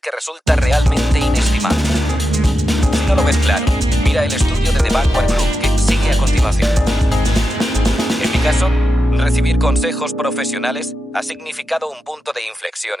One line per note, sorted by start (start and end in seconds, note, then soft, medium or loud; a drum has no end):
0.47 1.55 A#1 medium
0.47 4.37 G#3 medium
0.47 0.61 A#3 medium
0.47 6.34 A#3 medium
0.47 0.55 C4 medium
0.47 0.55 D4 medium
0.47 4.37 D4 medium
0.47 6.34 F4 medium
0.47 0.55 G#4 medium
0.47 6.34 A#4 medium
0.47 kick loud
0.47 closed hi-hat medium
0.47 shaker medium
0.62 0.70 D4 medium
0.62 shaker soft
0.72 0.79 D4 medium
0.72 closed hi-hat medium
0.86 1.19 C4 medium
0.86 1.19 D4 medium
0.86 1.19 G#4 loud
0.86 kick medium
0.86 shaker medium
0.97 1.10 D4 medium
0.97 snare loud
0.97 closed hi-hat medium
0.97 shaker medium
1.11 1.20 D4 medium
1.11 kick medium
1.11 shaker soft
1.21 1.32 C4 medium
1.21 1.28 D4 medium
1.21 1.32 D4 medium
1.21 1.32 G#4 loud
1.21 closed hi-hat medium
1.35 snare soft
1.35 shaker medium
1.46 1.59 G#3 loud
1.46 closed hi-hat medium
1.46 shaker medium
1.60 shaker soft
1.70 3.52 D2 loud
1.70 1.82 C4 medium
1.70 1.77 D4 medium
1.70 1.82 D4 medium
1.70 1.82 G#4 loud
1.70 snare medium
1.70 closed hi-hat medium
1.77 snare medium
1.77 closed hi-hat medium
1.84 snare medium
1.84 closed hi-hat medium
1.84 shaker medium
1.89 snare medium
1.89 closed hi-hat medium
1.94 2.06 D4 medium
1.94 snare loud
1.94 closed hi-hat medium
1.94 shaker soft
2.09 2.14 C4 medium
2.09 2.14 D4 medium
2.09 2.19 G#4 loud
2.09 2.14 G#4 medium
2.09 shaker soft
2.20 closed hi-hat medium
2.34 2.42 G#3 medium
2.34 shaker medium
2.44 2.51 C4 medium
2.44 2.51 D4 medium
2.44 2.51 G#4 medium
2.44 kick medium
2.44 closed hi-hat medium
2.44 shaker medium
2.59 shaker soft
2.68 snare medium
2.68 closed hi-hat medium
2.83 3.15 C4 medium
2.83 3.15 D4 medium
2.83 3.15 G#4 loud
2.83 kick medium
2.83 shaker medium
2.93 3.04 D4 medium
2.93 snare loud
2.93 closed hi-hat medium
2.93 shaker medium
3.08 kick medium
3.08 shaker soft
3.18 3.66 A#3 medium
3.18 3.29 C4 medium
3.18 3.29 D4 medium
3.18 3.29 G#4 loud
3.18 closed hi-hat medium
3.32 snare soft
3.32 shaker medium
3.42 closed hi-hat medium
3.42 shaker medium
3.57 shaker soft
3.67 3.80 G#3 medium
3.67 3.78 C4 medium
3.67 3.78 D4 medium
3.67 3.78 G#4 loud
3.67 kick medium
3.67 closed hi-hat medium
3.81 3.99 A#1 medium
3.81 3.91 A#3 medium
3.81 shaker medium
3.91 4.03 D4 medium
3.91 closed hi-hat medium
3.91 shaker medium
4.06 4.11 C4 medium
4.06 4.11 D4 medium
4.06 4.11 G#4 medium
4.06 kick medium
4.06 closed hi-hat medium
4.06 shaker soft
4.30 closed hi-hat medium
4.30 shaker medium
4.40 5.48 D#1 loud
4.40 8.31 D#3 medium
4.40 6.36 G3 medium
4.40 4.54 D#4 medium
4.40 4.48 D#4 medium
4.40 4.48 F4 medium
4.40 4.48 G4 medium
4.40 kick loud
4.40 closed hi-hat medium
4.40 shaker medium
4.55 4.63 G4 loud
4.55 shaker soft
4.65 4.72 G4 medium
4.65 closed hi-hat medium
4.79 5.12 D#4 medium
4.79 5.12 F4 medium
4.79 5.12 G4 loud
4.79 4.86 A#4 medium
4.79 kick medium
4.79 shaker medium
4.90 5.03 G4 medium
4.90 4.99 A#4 medium
4.90 snare loud
4.90 closed hi-hat medium
4.90 shaker medium
5.04 5.13 G4 medium
5.04 kick loud
5.04 shaker soft
5.14 5.26 D#4 loud
5.14 5.26 F4 medium
5.14 5.21 G4 loud
5.14 5.26 G4 loud
5.14 5.37 D5 medium
5.14 closed hi-hat medium
5.28 snare soft
5.28 shaker medium
5.39 5.53 D4 loud
5.39 closed hi-hat medium
5.39 shaker medium
5.53 shaker soft
5.64 6.34 G1 loud
5.64 5.75 D#4 medium
5.64 5.75 F4 medium
5.64 5.75 G4 loud
5.64 5.71 G4 medium
5.64 closed hi-hat medium
5.78 shaker medium
5.88 6.00 G4 medium
5.88 snare loud
5.88 closed hi-hat medium
5.88 shaker medium
6.02 6.08 D#4 medium
6.02 6.08 F4 medium
6.02 6.08 G4 medium
6.02 6.13 D5 loud
6.02 shaker soft
6.12 closed hi-hat medium
6.27 6.35 D4 medium
6.27 shaker medium
6.37 7.45 G#1 loud
6.37 8.32 C4 medium
6.37 6.45 C4 medium
6.37 6.45 D#4 medium
6.37 8.33 G#4 medium
6.37 6.45 G#4 medium
6.37 kick medium
6.37 closed hi-hat medium
6.37 shaker medium
6.52 shaker soft
6.62 6.71 D5 medium
6.62 snare medium
6.62 closed hi-hat medium
6.76 7.09 C4 loud
6.76 7.09 D#4 medium
6.76 7.09 G#4 loud
6.76 6.83 D5 medium
6.76 kick loud
6.76 shaker medium
6.87 6.98 D4 medium
6.87 snare loud
6.87 closed hi-hat medium
6.87 shaker medium
7.01 kick loud
7.01 shaker soft
7.11 7.60 G#3 medium
7.11 7.23 C4 loud
7.11 7.23 D#4 medium
7.11 7.23 G#4 loud
7.11 closed hi-hat medium
7.25 snare soft
7.25 shaker medium
7.36 snare loud
7.36 closed hi-hat medium
7.36 shaker medium
7.50 shaker soft
7.60 7.72 C4 loud
7.60 snare medium
7.60 closed hi-hat medium
7.75 7.93 G#1 medium
7.75 7.96 C4 medium
7.75 7.83 C4 medium
7.75 7.96 D#4 medium
7.75 7.96 G#4 medium
7.75 shaker medium
7.85 7.92 G4 medium
7.85 snare loud
7.85 closed hi-hat medium
7.85 shaker soft
7.99 8.08 C4 medium
7.99 8.04 D4 medium
7.99 8.08 D#4 medium
7.99 8.08 G#4 medium
7.99 snare loud
7.99 closed hi-hat medium
7.99 shaker soft
8.10 snare loud
8.10 closed hi-hat medium
8.24 8.32 G4 loud
8.24 snare medium
8.24 closed hi-hat medium
8.24 shaker medium
8.34 9.78 A#1 medium
8.34 8.57 A#3 medium
8.34 11.34 A#3 medium
8.34 11.33 C4 medium
8.34 11.33 D4 medium
8.34 11.34 D4 medium
8.34 11.34 F4 medium
8.34 11.33 G#4 medium
8.34 11.33 D5 medium
8.34 kick medium
8.34 snare loud
8.34 china medium